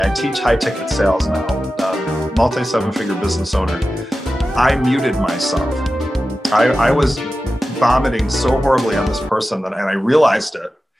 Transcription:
<<
  \new Staff \with { instrumentName = "Analog synth lead" } { \time 4/4 \key c \lydian \tempo 4 = 103 g''8 fis''8 e''8 d''8 ees''4. r8 | r2. r8 g''8~ | g''8 e''8 d''8. c''4 r4 r16 | r1 | }
  \new Staff \with { instrumentName = "Analog polysynth" } { \time 4/4 \key c \lydian r16 <c' e' g' b'>8 r8 <c' e' g' b'>16 <d' ees' g' bes'>8 r16 <c' ees' g' bes'>8 r8 <d' ees' g' bes'>8 r16 | r16 <d' fis' g' b'>8 r8 <d' fis' g' b'>8 r8 <c' e' f' a'>8 r8 <c' e' f' b'>8 r16 | r16 <c' e' fis' a'>8 r8 <c' e' fis' a'>16 <d' ees' g' bes'>8 r16 <d' ees' g' a'>8 r8 <d' ees' g' a'>8 r16 | r16 <d' f' a' bes'>8 r8 <d' f' a' bes'>8 r8 <d' fis' a' b'>8 r8 <d' fis' a' d''>8 r16 | }
  \new Staff \with { instrumentName = "Analog synth bass" } { \clef bass \time 4/4 \key c \lydian a,,16 r8 g,,16 r8 c,8 ees,8 c,8 r8 ees,8 | e,16 r8 g,16 r8 e,8 d,8 a,,8 r16 c,16 e,,16 f,,16 | fis,,16 r8 a,,16 r8 c,8 ees,8 c,8 r8 fis,,8 | g,,16 r8 a,,16 r8 g,,8 b,,8 fis,,8 r16 a,,16 g,,16 gis,,16 | }
  \new DrumStaff \with { instrumentName = "Drums" } \drummode { \time 4/4 <hh bd>16 hh16 hh16 hh16 <hc sn>16 hh16 <hh bd>16 hh16 <hh bd>16 hh16 <hh bd>16 hh16 <hc sn>16 hh16 hho16 hh16 | <hh bd>16 hh16 hh16 hh16 <hc sn>16 hh16 hh16 hh16 <hh bd>16 hh16 <hh bd>16 hh16 <hc sn>16 hh16 <hho bd>16 hh16 | <hh bd>16 hh16 hh16 hh16 <hc sn>16 hh16 <hh bd>16 hh16 <hh bd>16 hh16 <hh bd>16 hh16 <hc sn>16 hh16 hho16 hh16 | <hh bd>16 hh16 hh16 hh16 <hc sn>16 hh16 hh16 hh16 <hh bd>16 hh16 <hh bd>16 hh16 <hc sn>16 hh16 <hho bd>16 hh16 | }
>>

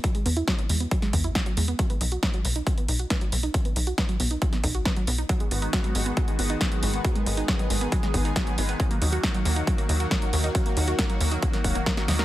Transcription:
<<
  \new Staff \with { instrumentName = "Synth arpeggio sound" } { \time 4/4 \key gis \minor \tempo 4 = 137 fis16 gis16 b16 e'16 r16 fis16 gis16 b16 fis16 gis16 b16 e'16 fis'16 fis16 gis16 b16 | fis16 b16 dis'16 fis'16 b'16 fis16 b16 dis'16 fis16 b16 dis'16 fis'16 b'16 fis16 b16 dis'16 | fis16 b16 dis'16 fis'16 b'16 fis16 b16 dis'16 fis16 b16 dis'16 fis'16 b'16 fis16 b16 dis'16 | fis16 gis16 b16 dis'16 fis'16 fis16 gis16 b16 fis16 gis16 b16 dis'16 fis'16 fis16 gis16 b16 |
fis16 gis16 b16 dis'16 fis'16 fis16 gis16 b16 fis16 gis16 b16 dis'16 fis'16 fis16 gis16 b16 | fis16 ais16 dis'16 fis'16 ais'16 fis16 ais16 dis'16 fis16 ais16 dis'16 fis'16 ais'16 fis16 ais16 dis'16 | fis16 ais16 dis'16 fis'16 ais'16 fis16 ais16 dis'16 fis16 ais16 fis''16 ais16 ais'16 fis16 dis''16 ais'16 | }
  \new Staff \with { instrumentName = "Analog synth bass" } { \clef bass \time 4/4 \key gis \minor r8 e,8 r8 e,8 r8 e,8 r8 e,8 | r8 b,,8 r8 b,,8 r8 b,,8 r8 b,,8 | r8 b,,8 r8 b,,8 r8 b,,8 r8 b,,8 | r8 gis,,8 r8 gis,,8 r8 gis,,8 r8 gis,,8 |
r8 gis,,8 r8 gis,,8 r8 gis,,8 r8 gis,,8 | r8 dis,8 r8 dis,8 r8 dis,8 r8 dis,8 | r8 dis,8 r8 dis,8 r8 dis,,8 r8 dis,8 | }
  \new DrumStaff \with { instrumentName = "Drums" } \drummode { \time 4/4 <hh bd>16 hh16 hho16 hh16 <hh bd sn>16 hh16 hho16 hh16 <hh bd>16 <hh sn>16 <hho bd>16 hh16 <hh bd sn>16 hh16 hho16 hh16 | <hh bd>16 hh16 hho16 hh16 <hh bd sn>16 hh16 hho16 hh16 <hh bd>16 hh16 hho16 hh16 <hh bd sn>16 hh16 hho16 hh16 | <hh bd>16 hh16 hho16 hh16 <hh bd sn>16 hh16 hho16 hh16 <hh bd>16 <hh sn>16 <hho bd>16 hh16 <hh bd sn>16 hh16 hho16 hh16 | <hh bd>16 hh16 hho16 hh16 <hh bd sn>16 hh16 hho16 hh16 <hh bd>16 hh16 hho16 hh16 <hh bd sn>16 hh16 hho16 hh16 |
<hh bd>16 hh16 hho16 hh16 <hh bd sn>16 hh16 hho16 hh16 <hh bd>16 <hh sn>16 <hho bd>16 hh16 <hh bd sn>16 hh16 hho16 hh16 | <hh bd>16 hh16 hho16 hh16 <hh bd sn>16 hh16 hho16 hh16 <hh bd>16 hh16 hho16 hh16 <hh bd sn>16 hh16 hho16 hh16 | <hh bd>16 hh16 hho16 hh16 <hh bd sn>16 hh16 hho16 hh16 <hh bd>16 <hh sn>16 <hho bd>16 hh16 <hh bd sn>16 <hh sn>16 <hho sn>16 <hh sn>16 | }
>>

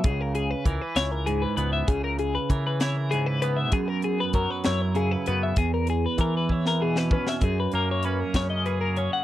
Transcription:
<<
  \new Staff \with { instrumentName = "Clean electric guitar" } { \time 6/8 \key fis \mixolydian \tempo 4. = 65 gis'16 ais'16 gis'16 b'16 ais'16 b'16 cis''16 ais'16 gis'16 b'16 b'16 e''16 | gis'16 ais'16 gis'16 b'16 ais'16 b'16 cis''16 ais'16 gis'16 b'16 b'16 e''16 | gis'16 ais'16 gis'16 b'16 ais'16 b'16 cis''16 ais'16 gis'16 b'16 b'16 e''16 | gis'16 ais'16 gis'16 b'16 ais'16 b'16 cis''16 ais'16 gis'16 b'16 b'16 e''16 |
gis'16 b'16 ais'16 cis''16 b'16 ais'16 cis''16 dis''16 b'16 ais'16 cis''16 fis''16 | }
  \new Staff \with { instrumentName = "Clean electric guitar" } { \clef bass \time 6/8 \key fis \mixolydian << { r4. e'4 b8 | r4. e'4 b8 | r4. e'4 b8 | r4. e'4 cis'8 |
r8 ais8 cis'4 gis'8 cis'8 | } \\ { cis4 e4 gis,4 | cis4 e4 gis,4 | fis,4 fis4 cis4 | e,4 e4 b,4 |
fis,4. cis4. | } >> }
  \new Staff \with { instrumentName = "Picked electric bass" } { \clef bass \time 6/8 \key fis \mixolydian cis,4 cis,16 r16 cis,4 cis,8 | cis,4 cis2 | fis,4 fis,16 r16 fis,4 fis,8 | e,4 e2 |
fis,8 fis,4 fis,4. | }
  \new DrumStaff \with { instrumentName = "Drums" } \drummode { \time 6/8 <hh bd>8 hh8 <hh bd>8 <hh sn>8 hh8 hh8 | <hh bd>8 hh8 <hh bd>8 <hh sn>8 hh8 hh8 | <hh bd>8 hh8 <hh bd>8 <hh sn>8 hh8 hh8 | <hh bd>8 hh8 <hh bd>8 bd16 sn8 sn16 bd16 sn16 |
<hh bd>8 hh8 hh8 <hh bd sn>8 hh8 hh8 | }
>>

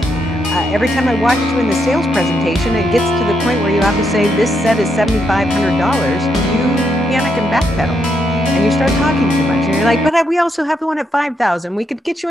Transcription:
<<
  \new Staff \with { instrumentName = "Cello" } { \time 6/8 \key cis \dorian \tempo 4. = 47 dis'4 cis'2 | eis'4 dis'2 | cis'4. b4 r8 | ais4 cis'8 cis'4 dis'8 | }
  \new Staff \with { instrumentName = "Clean electric guitar" } { \time 6/8 \key cis \dorian <e, e gis'>8 gis'8 ais8 e8 ais8 gis'8 | e,8 e'8 cis'8 gis8 cis'4 | e,8 e'8 cis'8 gis8 cis'8 e'8 | e,8 e'8 cis'8 ais8 cis'4 | }
  \new Staff \with { instrumentName = "Fingered electric bass" } { \clef bass \time 6/8 \key cis \dorian e,2. | e,2. | e,2. | e,2. | }
  \new DrumStaff \with { instrumentName = "Drums" } \drummode { \time 6/8 <hh bd>8 hh8 hh8 <hh ss>8 hh8 hh8 | <hh bd>8 hh8 hh8 <hh bd sn>8 hh8 hh8 | <hh bd>8 hh8 hh8 <hh bd sn>8 hh8 hh8 | <hh bd>8 hh8 hh8 <hh bd sn>8 hh8 hh8 | }
>>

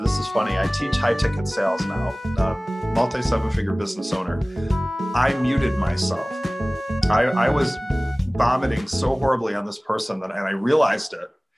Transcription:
<<
  \new Staff \with { instrumentName = "Melodica" } { \time 4/4 \key fis \minor \tempo 4 = 103 fis'4 d''4 b'8 b'4. | a'2 r2 | e'4 cis''4 b'8 cis''4. | fis''2 r2 | }
  \new Staff \with { instrumentName = "Tonewheel organ" } { \time 4/4 \key fis \minor <g, d>16 r16 <b fis' a'>16 <fis' a'>16 r16 <b fis' a'>16 r16 <g, d>16 <g, d>16 <b fis' a'>16 <fis' a'>16 r16 <g, d>16 <b fis' a'>16 <fis' a'>16 r16 | <a e' gis'>16 r16 fis16 <a e' gis'>16 fis16 r16 <a e' gis'>16 <e' gis'>16 r16 <a e' gis'>16 fis16 <a e' gis'>16 r16 <a e' gis'>16 fis16 <a e' gis'>16 | fis16 r16 <a e' gis'>16 <e' gis'>16 r16 <a e' gis'>16 r16 fis16 fis16 <a e' gis'>16 <e' gis'>16 r16 fis16 <a e' gis'>16 <e' gis'>16 r16 | <a e' gis'>16 r16 fis16 <a e' gis'>16 fis16 r16 <a e' gis'>16 <e' gis'>16 r16 <a e' gis'>16 fis16 <a e' gis'>16 r16 <a e' gis'>16 fis16 <a e' gis'>16 | }
  \new Staff \with { instrumentName = "Clean electric guitar" } { \time 4/4 \key fis \minor g16 r16 g16 r8. b16 r8 g16 r16 b16 r16 a16 r16 a16 | fis16 r16 fis16 r8. b16 r8 a16 r16 cis'16 r16 b16 r16 a16 | fis16 r16 fis16 r8. a16 r8 fis16 r16 b16 r16 a16 r16 a16 | fis16 r16 fis16 r8. b16 r8 a16 r16 cis'16 r16 b16 r16 a16 | }
  \new Staff \with { instrumentName = "Fingered electric bass" } { \clef bass \time 4/4 \key fis \minor g,,16 r8 b,,16 g,,16 r16 g,16 r16 g,,8 r8. b,,16 r16 eis,,16 | fis,,16 r8 a,,16 r8 cis,8 fis,8 r8. fis,,16 r16 eis,,16 | fis,,16 r8 a,,16 r8 cis,8 fis,8 r8. fis,,16 r16 eis,,16 | fis,,16 r8 b,,16 r8 cis,8 fis,16 a,,16 r16 cis,16 r16 fis,16 r16 ais,,16 | }
  \new DrumStaff \with { instrumentName = "Drums" } \drummode { \time 4/4 <cymc bd>8 hho16 hh16 <hc hh sn>8 <hho bd>8 <hh bd>8 hho8 <hc hh sn>8 hho16 hh16 | <hh bd>8 hho16 hh16 <hc hh sn>8 <hho bd>8 <hh bd>8 hho8 <hc hh sn>8 <hho bd>16 hh16 | <hh bd>8 hho16 hh16 <hc hh sn>8 <hho bd>8 <hh bd>8 hho8 <hc hh sn>8 hho16 hh16 | <hh bd>8 hho16 hh16 <hc hh sn>8 <hho bd>8 <hh bd>8 hho8 <hc hh sn>8 <hho bd>16 hh16 | }
>>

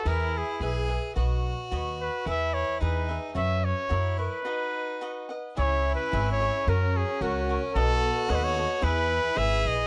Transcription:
<<
  \new Staff \with { instrumentName = "Cavaquinho" } { \time 2/4 \key b \major \tempo 4 = 110 <e' gis' b' e''>4 <e' gis' b' e''>8 <gis' b' e''>8 | <fis' b' cis'' dis''>4 <fis' b' cis'' dis''>4 | <e' gis' b' e''>4 <e' gis' b' e''>8 <gis' b' e''>8 | <fis' b' cis'' e''>4 <fis' ais' cis'' e''>8 <ais' cis'' e''>8 |
<fis' b' dis'' fis''>4 <fis' b' dis'' fis''>8 <b' dis'' fis''>8 | <e' gis' cis'' e''>4 <e' gis' cis'' e''>8 <gis' cis'' e''>8 | <fis' ais' cis'' fis''>4 <fis' ais' cis'' fis''>8 <ais' cis'' fis''>8 | <fis' a' b' dis''>4 <fis' a' b' dis''>8 <a' b' dis''>8 |
<e' gis' b' e''>4 <e' gis' b' e''>4 | }
  \new Staff \with { instrumentName = "Trumpet" } { \time 2/4 \key b \major ais'8 gis'8 gis'8. r16 | r4. b'8 | e''8 cis''8 b'8. r16 | e''8 cis''4 b'8~ |
b'4. r8 | \tuplet 3/2 { cis''4 b'8~ b'8 cis''4 } | ais'8 gis'8 fis'8. r16 | a'4 cis''32 b'32 cis''8. |
b'4 e''8 dis''8 | }
  \new Staff \with { instrumentName = "Violin section" } { \time 2/4 \key b \major << { r2 | r2 | r2 | r2 |
r2 | <gis' e''>2 | <fis' ais'>2 | <a' dis''>2 |
<gis' b'>2 | } \\ { r2 | r2 | r2 | r2 |
r2 | cis'2~ | cis'2 | b2 |
e'2 | } >> }
  \new Staff \with { instrumentName = "Violin" } { \time 2/4 \key b \major e'4 gis'4 | fis'2 | e'4 dis'4 | cis'4 e'4 |
dis'4. r8 | e'2 | cis'2 | fis'2 |
e'4 gis'4 | }
  \new Staff \with { instrumentName = "Upright bass" } { \clef bass \time 2/4 \key b \major e,4 b,,4 | b,,4 dis,4 | e,4 e,4 | fis,4 fis,4 |
r2 | cis,4 gis,,4 | fis,4 cis,4 | b,,4 dis,4 |
e,4 gis,,8 ais,,8 | }
>>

